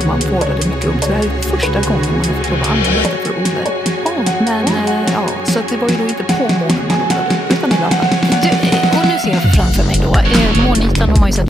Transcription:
Already playing: wobble bass C#2, supersaw synth C#3 F#4 G#4, string section F#4 B4 C#5 F#5, grand piano C#5
0.00 string section G#5, closed hi-hat
0.09 string section G#4
0.21 closed hi-hat
0.41 grand piano C#5, closed hi-hat
0.61 closed hi-hat
0.82 closed hi-hat
1.02 grand piano C#5, closed hi-hat
1.22 closed hi-hat
1.43 closed hi-hat
1.63 grand piano B4, closed hi-hat
1.83 closed hi-hat
2.03 closed hi-hat
2.24 closed hi-hat, reverse cymbal
2.44 closed hi-hat
2.64 closed hi-hat
2.84 closed hi-hat
3.05 supersaw synth F#2 F#3 G#4 C#5, grand piano C#5, snare, closed hi-hat, riser
3.25 closed hi-hat
3.45 snare, closed hi-hat
3.65 grand piano C#5, closed hi-hat
3.86 snare, closed hi-hat
4.06 closed hi-hat
4.26 grand piano F#5, snare, closed hi-hat
4.47 closed hi-hat
4.67 snare, closed hi-hat
4.87 grand piano F#5, closed hi-hat
5.08 snare, closed hi-hat
5.28 closed hi-hat
5.48 snare, closed hi-hat
5.68 closed hi-hat
5.89 snare, closed hi-hat
6.09 closed hi-hat
6.29 supersaw synth C#3 G#3 F#4, grand piano F#5, snare, closed hi-hat
6.49 snare, closed hi-hat
6.70 snare, closed hi-hat
6.90 grand piano G#5, snare, closed hi-hat
7.10 grand piano F#5, snare, closed hi-hat
7.30 snare, closed hi-hat
7.51 snare, closed hi-hat
7.71 grand piano G#5, snare, closed hi-hat
7.91 grand piano F#5, snare, closed hi-hat
8.02 snare
8.12 snare, closed hi-hat
8.23 snare
8.32 grand piano F#5, snare, closed hi-hat
8.43 snare
8.52 snare, closed hi-hat
8.63 snare
8.72 grand piano F#5, snare, closed hi-hat
8.83 snare
8.93 grand piano F#5, snare, closed hi-hat
9.04 snare
9.24 high tom
9.33 snare
9.44 mid tom
9.53 wobble bass F#1, kick, closed hi-hat, crash, sub drop
9.74 wobble bass F#1, closed hi-hat
9.94 wobble bass F#1, closed hi-hat
10.14 wobble bass G#1, finger snap, kick, closed hi-hat
10.25 distorted electric guitar F#4 A4 C#5
10.35 snare, clap, closed hi-hat
10.55 wobble bass F#1, distorted electric guitar F#4 A4 C#5, closed hi-hat
10.75 wobble bass F#1, closed hi-hat
10.95 wobble bass F#1, finger snap, closed hi-hat
11.06 wobble bass C#2
11.16 kick, closed hi-hat
11.27 wobble bass F#1
11.36 closed hi-hat

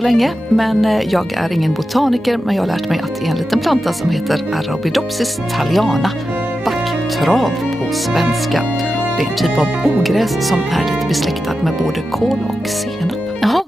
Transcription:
Already playing: grand piano D2, cello G#3, violin F5
0.02 grand piano G#3 A#4
0.14 violin D5
0.23 grand piano D#2, cello G#3, violin C5
0.48 grand piano G#3 C5
0.59 violin C#5
0.70 grand piano D#2, cello G3, violin C5
0.95 grand piano G3 C#5
1.06 violin A#4
1.17 grand piano G#2, cello G#3, violin A#4
1.42 grand piano G#3 C5
1.66 cello C4, grand piano D#4 C5, violin G#4
1.91 grand piano G#3 C5
2.02 cello A#3
2.13 cello G#3, grand piano D#4 C5
2.37 grand piano G#3 C5
2.51 cello A#3
2.61 grand piano G#1 G#2, cello D#4, violin C5
2.96 cello C#4
3.07 grand piano G#3 D#4 C5, cello C4
3.43 cello C#4
3.52 grand piano G1 G2 A#3 D#4 A#4, cello D#4, violin A#4
3.88 cello F4
3.99 grand piano G#1 G#2, cello D#4, violin C5
4.22 cello C#4
4.46 grand piano G#3 D#4 C5, cello D#4
4.68 cello A#3
4.91 grand piano G#3 D#4 C5, cello C4, violin D#5
5.36 grand piano A#1 A#2, cello F4, violin C#5
5.69 cello D#4
5.81 grand piano F3 C#4 A#4, cello C#4
6.15 cello D#4
6.26 grand piano A1 A2 F3 C4 C5, cello F4, violin C5
6.60 cello G4
6.71 grand piano A#1 A#2, cello F4, violin C#5
6.93 cello D#4
7.16 grand piano F3 C#4 A#4, cello F4
7.38 cello C4
7.61 grand piano F3 C#4 A#4, cello C#4, violin A#4
7.82 cello D#4
8.05 grand piano A#1 A#2, cello F4, violin C#5
8.39 cello D#4
8.50 grand piano G3 D#4 A#4, cello C#4, violin F5
8.84 cello D#4
8.94 grand piano G3 D#4 A#4, cello F4
9.29 cello G4
9.38 grand piano C2 C3, cello G#4, violin D#5
9.74 cello F4
9.84 grand piano G#3 D#4 G#4, cello D#4, violin C5
10.20 cello F4
10.29 grand piano C#2 C#3 F3 F4 A#4, cello G4, violin A#4
10.66 cello G#4
10.75 grand piano D2 D3 G#3 F4 A#4, cello F4, violin A#4
11.10 cello D4
11.20 grand piano D#2 D#3 G#3 D#4 C5, cello C4, violin G#4
11.57 cello C#4
11.67 grand piano D#2 D#3 G3 D#4 C#5, cello C4, violin G4
12.05 cello A#3
12.14 grand piano G#1 G#2, cello A#3, violin G#4
12.62 grand piano G#3 D#4 C5, cello G#3, violin D#5
12.87 violin C#5
13.12 grand piano G#3 D#4 C5, violin C5
13.36 violin A#4

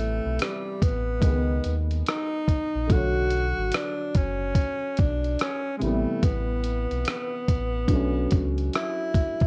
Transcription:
Already playing: sub bass A1, upright piano C3 E3 G3 B3, tenor saxophone A3
0.25 sub bass B1
0.39 tenor saxophone G3, cross-stick, closed hi-hat
0.82 sub bass A1, tenor saxophone B3, kick, closed hi-hat
1.21 sub bass C#2, upright piano D#3 G#3, kick, closed hi-hat
1.26 upright piano B3 D#4
1.64 sub bass D#2, closed hi-hat
1.91 closed hi-hat
2.06 tenor saxophone D#4, cross-stick, closed hi-hat
2.48 kick, closed hi-hat
2.75 sub bass A#1
2.87 sub bass B1, upright piano D3 F#3, kick, closed hi-hat
2.92 upright piano A3 C#5, tenor saxophone F#4
3.31 closed hi-hat
3.58 sub bass G#1
3.72 tenor saxophone D4, cross-stick, closed hi-hat
4.15 sub bass F#1, tenor saxophone C#4, kick, closed hi-hat
4.55 kick, closed hi-hat
4.97 sub bass B1, tenor saxophone D4, kick, closed hi-hat
5.24 closed hi-hat
5.39 tenor saxophone C#4, cross-stick, closed hi-hat
5.78 upright piano C3, tenor saxophone G#3, closed hi-hat
5.82 sub bass A1, upright piano E3 G3, tenor saxophone A3
5.87 upright piano B3
6.23 sub bass A1, tenor saxophone B3, kick, closed hi-hat
6.64 closed hi-hat
6.91 sub bass B1, closed hi-hat
7.05 cross-stick, closed hi-hat
7.48 sub bass A1, kick, closed hi-hat
7.88 sub bass B1, upright piano F#3 D4, kick, closed hi-hat
7.93 upright piano A3 C#4
8.31 sub bass C#2, kick, closed hi-hat
8.58 closed hi-hat
8.73 tenor saxophone E4, cross-stick, closed hi-hat
9.15 kick, closed hi-hat
9.40 sub bass A#1, kick, closed hi-hat

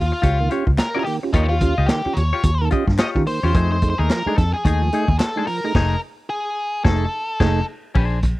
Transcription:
Already playing: picked electric bass D#2, lead electric guitar F4
0.12 muted clean electric guitar stroke
0.22 picked electric bass C#2, clean electric guitar F4 G4 C#5, tonewheel organ F4 G4, kick, closed hi-hat
0.40 tonewheel organ D#3 A#3, muted clean electric guitar stroke
0.50 tonewheel organ C#4 F4 G4, clean electric guitar F4 G4 C#5, closed hi-hat
0.67 picked electric bass C#2, muted clean electric guitar stroke, kick
0.78 lead electric guitar A#4, muted clean electric guitar stroke, snare, clap, closed hi-hat
0.95 tonewheel organ C#4 F4 G4, clean electric guitar F4 G4 D#5
0.99 lead electric guitar A#4
1.05 tonewheel organ D#3 A#3, lead electric guitar G4, muted clean electric guitar stroke, open hi-hat
1.23 tonewheel organ C#4 F4 G4, muted clean electric guitar stroke
1.33 picked electric bass D#2, tonewheel organ D#3 A#3, lead electric guitar D#4, clean electric guitar F4 G4 C#5, kick, closed hi-hat
1.49 lead electric guitar F4, tonewheel organ F4 G4
1.61 tonewheel organ C#4 F4 G4, muted clean electric guitar stroke, kick, closed hi-hat
1.78 picked electric bass C#2, clean electric guitar F4 G4 D#5
1.86 tonewheel organ D#3 A#3, lead electric guitar G4, snare, clap, closed hi-hat
2.05 tonewheel organ C#4 F4 G4, muted clean electric guitar stroke, muted picked electric bass stroke
2.13 picked electric bass D#2, tonewheel organ F4 G4, lead electric guitar C#5, closed hi-hat
2.33 clean electric guitar F4 G4 C#5
2.43 picked electric bass D#2, tonewheel organ F4 G4, muted clean electric guitar stroke, kick, closed hi-hat
2.61 tonewheel organ D#3 A#3
2.71 tonewheel organ C#4 F4 G4, clean electric guitar F4 G4 D#5, kick, closed hi-hat
2.87 picked electric bass G2, muted clean electric guitar stroke, kick, snare
2.98 clean electric guitar F4 G4 C#5, lead electric guitar D#5, snare, clap, closed hi-hat
3.16 picked electric bass D#3, tonewheel organ C#4 F4 G4, kick
3.26 tonewheel organ D#3 A#3, lead electric guitar C5, muted clean electric guitar stroke, open hi-hat
3.43 picked electric bass E2, tonewheel organ C#4 F4 G4, clean electric guitar F4 G4 C#5
3.54 picked electric bass F2, tonewheel organ F3, clean electric guitar A3 D#4 G#4, kick, closed hi-hat
3.72 tonewheel organ D#4 G#4, lead electric guitar C5
3.82 tonewheel organ A3 D#4 G#4, muted clean electric guitar stroke, kick, closed hi-hat
3.90 lead electric guitar C5
3.98 picked electric bass D#2, clean electric guitar A3 D#4 G#4, lead electric guitar A#4
4.10 tonewheel organ F3, muted clean electric guitar stroke, snare, clap, closed hi-hat
4.26 tonewheel organ A3 D#4 G#4, clean electric guitar A3 D#4 A4, muted picked electric bass stroke
4.37 picked electric bass F2, tonewheel organ D#4 G#4, lead electric guitar A4, muted clean electric guitar stroke, kick, snare, closed hi-hat
4.54 lead electric guitar G#4, muted clean electric guitar stroke
4.65 picked electric bass D#2, clean electric guitar A3 D#4 G#4, tonewheel organ D#4 G#4, kick, closed hi-hat
4.82 tonewheel organ F3, muted clean electric guitar stroke
4.92 tonewheel organ A3 D#4 G#4, clean electric guitar A3 D#4 G#4, closed hi-hat
5.08 picked electric bass D#2, muted clean electric guitar stroke, kick
5.19 lead electric guitar A4, muted clean electric guitar stroke, snare, clap, closed hi-hat
5.36 tonewheel organ A3 D#4 G#4, clean electric guitar A3 D#4 A4
5.47 tonewheel organ F3, lead electric guitar A#4, muted clean electric guitar stroke, open hi-hat
5.64 tonewheel organ A3 D#4 G#4, muted clean electric guitar stroke
5.75 picked electric bass F1, clean electric guitar A3 D#4 G#4, kick, snare, crash
6.30 lead electric guitar G#4
6.84 picked electric bass F1, clean electric guitar A3 D#4 G#4, tonewheel organ D#4 G#4, lead electric guitar A4, kick, snare
7.40 picked electric bass F1, tonewheel organ A3 D#4 G#4, clean electric guitar A3 D#4 G#4, kick, snare, crash
7.95 picked electric bass A#1, clean electric guitar D4 G#4 C5, kick, crash
8.23 muted clean electric guitar stroke, kick, closed hi-hat

